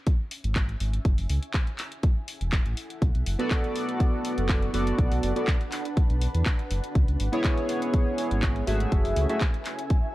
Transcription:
0.00 1.84 C#4 medium
0.00 1.84 E5 loud
0.00 3.02 G#5 medium
0.07 kick loud
0.07 closed hi-hat medium
0.31 open hi-hat loud
0.44 0.76 G#1 medium
0.44 closed hi-hat medium
0.55 kick loud
0.55 clap loud
0.55 closed hi-hat medium
0.69 closed hi-hat soft
0.80 0.99 G#1 loud
0.80 open hi-hat loud
0.94 closed hi-hat medium
1.05 1.15 F#1 medium
1.05 4.50 E4 loud
1.05 kick loud
1.05 closed hi-hat medium
1.18 1.27 F#1 medium
1.18 open hi-hat medium
1.25 7.74 F#5 medium
1.30 1.39 C#2 medium
1.30 open hi-hat loud
1.43 closed hi-hat soft
1.51 4.06 A4 medium
1.51 kick loud
1.51 clap loud
1.51 closed hi-hat medium
1.67 closed hi-hat soft
1.78 clap medium
1.78 open hi-hat loud
1.92 closed hi-hat medium
2.03 kick loud
2.03 closed hi-hat medium
2.28 open hi-hat loud
2.41 2.59 E1 medium
2.41 closed hi-hat soft
2.52 kick loud
2.52 clap loud
2.52 closed hi-hat medium
2.66 2.74 A1 loud
2.66 closed hi-hat soft
2.77 open hi-hat loud
2.90 closed hi-hat soft
3.02 3.12 B1 loud
3.02 6.95 D4 medium
3.02 kick loud
3.02 closed hi-hat medium
3.15 3.23 B1 medium
3.15 closed hi-hat soft
3.22 9.71 B4 medium
3.26 3.36 F#1 loud
3.26 open hi-hat loud
3.39 4.71 B3 medium
3.39 4.71 F#4 medium
3.39 4.71 A4 medium
3.39 4.71 D5 medium
3.39 closed hi-hat medium
3.51 kick loud
3.51 clap loud
3.51 closed hi-hat medium
3.64 closed hi-hat soft
3.76 open hi-hat loud
3.89 closed hi-hat soft
4.00 kick loud
4.00 closed hi-hat medium
4.08 6.95 A5 medium
4.25 open hi-hat loud
4.38 4.69 F#1 medium
4.38 closed hi-hat soft
4.49 kick loud
4.49 clap loud
4.49 closed hi-hat medium
4.62 closed hi-hat soft
4.73 4.93 F#1 medium
4.73 5.33 B3 medium
4.73 5.33 F#4 medium
4.73 5.33 A4 medium
4.73 5.33 D5 medium
4.73 open hi-hat loud
4.87 closed hi-hat soft
4.98 5.08 B1 loud
4.98 kick loud
4.98 closed hi-hat medium
5.11 5.20 B1 medium
5.11 open hi-hat medium
5.23 5.33 F#1 medium
5.23 open hi-hat loud
5.36 5.48 B3 medium
5.36 5.48 F#4 medium
5.36 5.48 A4 medium
5.36 5.48 D5 medium
5.36 closed hi-hat soft
5.47 kick loud
5.47 clap loud
5.47 closed hi-hat medium
5.61 closed hi-hat soft
5.72 clap medium
5.72 open hi-hat loud
5.85 closed hi-hat soft
5.97 kick loud
5.97 closed hi-hat medium
6.10 6.28 B1 medium
6.10 closed hi-hat soft
6.21 open hi-hat loud
6.34 6.43 E2 medium
6.34 closed hi-hat soft
6.46 kick loud
6.46 clap loud
6.46 closed hi-hat medium
6.59 closed hi-hat soft
6.71 6.80 F#1 loud
6.71 open hi-hat loud
6.84 closed hi-hat soft
6.95 7.05 C#2 loud
6.95 9.71 C#4 medium
6.95 kick loud
6.95 closed hi-hat medium
7.08 7.17 C#2 medium
7.08 closed hi-hat soft
7.20 7.30 G#1 medium
7.20 open hi-hat loud
7.32 8.64 B3 medium
7.32 8.64 E4 medium
7.32 8.65 G#4 medium
7.32 8.65 C#5 medium
7.32 closed hi-hat soft
7.44 kick loud
7.44 clap loud
7.44 closed hi-hat medium
7.57 closed hi-hat soft
7.66 10.14 E5 medium
7.66 open hi-hat loud
7.82 10.14 G#5 medium
7.82 closed hi-hat medium
7.94 kick loud
7.94 closed hi-hat medium
8.18 open hi-hat loud
8.31 8.63 G#1 medium
8.31 closed hi-hat soft
8.42 kick loud
8.42 clap loud
8.42 closed hi-hat medium
8.56 closed hi-hat soft
8.67 8.86 G#1 loud
8.67 9.26 A3 medium
8.67 9.26 F#4 medium
8.67 9.27 G#4 medium
8.67 9.27 E5 medium
8.67 open hi-hat loud
8.80 closed hi-hat soft
8.92 9.02 F#1 loud
8.92 10.14 F#4 medium
8.92 kick loud
8.92 closed hi-hat medium
9.00 10.14 A4 loud
9.05 9.14 F#1 medium
9.05 open hi-hat medium
9.16 9.26 C#2 loud
9.16 open hi-hat loud
9.29 9.42 A3 medium
9.29 9.42 F#4 medium
9.29 9.42 G#4 medium
9.29 9.42 E5 medium
9.29 closed hi-hat medium
9.41 kick loud
9.41 clap loud
9.41 closed hi-hat medium
9.54 closed hi-hat soft
9.65 clap medium
9.65 open hi-hat loud
9.79 closed hi-hat medium
9.90 kick loud
9.90 closed hi-hat medium

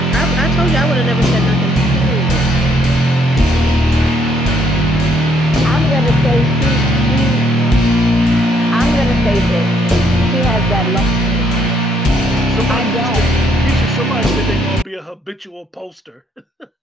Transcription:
0.00 0.13 F2 medium
0.00 3.34 F2 medium
0.00 0.13 C3 medium
0.00 3.35 C3 medium
0.00 0.13 F3 loud
0.00 3.36 F3 loud
0.12 0.78 G#1 medium
0.12 0.67 F2 loud
0.12 0.68 C3 loud
0.12 0.68 F3 loud
0.12 crash medium
0.68 1.21 F2 medium
0.68 1.21 C3 medium
0.68 1.22 F3 loud
0.68 crash medium
1.21 1.54 C2 loud
1.21 1.74 F2 loud
1.21 1.75 C3 loud
1.21 1.75 F3 loud
1.21 snare loud
1.21 crash medium
1.75 2.08 C#2 loud
1.75 2.30 F2 loud
1.75 2.30 C3 loud
1.75 2.31 F3 loud
1.75 crash medium
2.28 2.95 C#1 loud
2.28 2.82 F2 loud
2.28 2.82 C3 medium
2.28 2.83 F3 medium
2.28 crash loud
2.84 3.35 F2 medium
2.84 3.35 C3 loud
2.84 3.35 F3 loud
2.84 crash medium
3.37 4.04 D#1 loud
3.37 3.91 D#2 loud
3.37 3.91 A#2 loud
3.37 3.92 D#3 medium
3.37 kick loud
3.37 crash loud
3.67 snare soft
3.92 4.45 D#2 medium
3.92 4.46 A#2 loud
3.92 4.47 D#3 medium
3.92 crash medium
4.45 5.11 G1 medium
4.45 5.00 D#2 medium
4.45 5.01 A#2 medium
4.45 5.01 D#3 loud
4.45 crash medium
5.00 5.54 D#2 loud
5.00 5.55 A#2 loud
5.00 5.55 D#3 medium
5.00 crash medium
5.53 5.87 A#1 loud
5.53 6.09 D#2 loud
5.53 6.09 A#2 loud
5.53 6.09 D#3 loud
5.53 snare loud
5.53 crash medium
6.08 6.41 C2 medium
6.08 6.62 D#2 loud
6.08 6.63 A#2 loud
6.08 6.63 D#3 loud
6.08 crash medium
6.62 7.29 C#2 loud
6.62 7.18 D#2 medium
6.62 7.18 A#2 medium
6.62 7.19 D#3 loud
6.62 crash medium
7.17 7.70 D#2 medium
7.17 7.69 A#2 loud
7.17 7.70 D#3 loud
7.17 crash medium
7.71 8.38 A#1 loud
7.71 8.26 A#2 medium
7.71 8.26 F3 loud
7.71 8.26 A#3 loud
7.71 kick loud
7.71 crash medium
8.27 8.79 A#2 medium
8.27 8.79 F3 medium
8.27 8.80 A#3 loud
8.27 crash medium
8.80 9.47 C#1 medium
8.80 9.34 A#2 medium
8.80 9.34 F3 loud
8.80 9.35 A#3 loud
8.80 crash medium
9.35 9.88 A#2 loud
9.35 9.88 F3 medium
9.35 9.89 A#3 medium
9.35 crash medium
9.89 10.23 F1 loud
9.89 10.44 A#2 loud
9.89 10.44 F3 loud
9.89 10.45 A#3 loud
9.89 snare loud
9.89 crash medium
10.43 10.77 G1 loud
10.43 10.98 A#2 medium
10.43 10.98 F3 loud
10.43 10.98 A#3 loud
10.43 crash medium
10.97 11.64 G#1 loud
10.97 11.52 A#2 medium
10.97 11.53 F3 loud
10.97 11.53 A#3 loud
10.97 kick medium
10.97 crash medium
11.51 12.04 A#2 loud
11.51 12.04 F3 loud
11.51 12.04 A#3 loud
11.51 crash medium
12.05 12.72 C1 loud
12.05 12.60 C2 medium
12.05 12.60 G2 loud
12.05 12.61 C3 medium
12.05 kick loud
12.05 crash loud
12.35 snare soft
12.60 13.13 C2 medium
12.60 13.13 G2 medium
12.60 13.14 C3 medium
12.60 crash medium
13.14 13.81 D#1 medium
13.14 13.68 C2 loud
13.14 13.68 G2 loud
13.14 13.69 C3 loud
13.14 crash medium
13.69 14.23 C2 medium
13.69 14.23 G2 medium
13.69 14.23 C3 medium
13.69 crash medium
14.23 14.56 G1 medium
14.23 14.77 C2 loud
14.23 14.78 G2 loud
14.23 14.77 C3 loud
14.23 snare loud
14.23 crash medium
14.77 14.82 G#1 medium
14.77 14.82 C2 medium
14.77 14.82 G2 medium
14.77 14.82 C3 loud
14.77 crash medium

